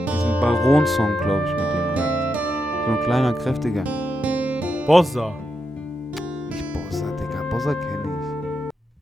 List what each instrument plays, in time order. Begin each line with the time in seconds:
Already playing: french horn section F2 A4, nylon-string guitar F3 A3
0.07 nylon-string guitar F2, french horn section F3 D4, steel-string acoustic guitar D4, flugelhorn C5
0.46 nylon-string guitar F4
0.83 nylon-string guitar D4
1.21 nylon-string guitar D3, flugelhorn D5
1.58 nylon-string guitar A3, steel-string acoustic guitar C4
1.96 steel-string acoustic guitar C4, flugelhorn E5
2.34 french horn section D2 D3 F4 A4, nylon-string guitar D2, steel-string acoustic guitar D4, flugelhorn D5
2.72 nylon-string guitar F4
3.10 nylon-string guitar D4
3.48 nylon-string guitar D3
3.86 nylon-string guitar A3, steel-string acoustic guitar C4
4.24 steel-string acoustic guitar C4
4.62 nylon-string guitar D2 F4, steel-string acoustic guitar D4
5.00 nylon-string guitar D3
5.39 nylon-string guitar A3
5.76 nylon-string guitar D4
6.13 steel-string acoustic guitar F4, nylon-string guitar G4
6.51 nylon-string guitar D4, steel-string acoustic guitar E4
6.90 nylon-string guitar D2 D3 C4 D4 F4, flugelhorn C5
7.29 nylon-string guitar C4
7.67 nylon-string guitar D4
8.04 nylon-string guitar D3, flugelhorn A4
8.42 nylon-string guitar C4, flugelhorn A4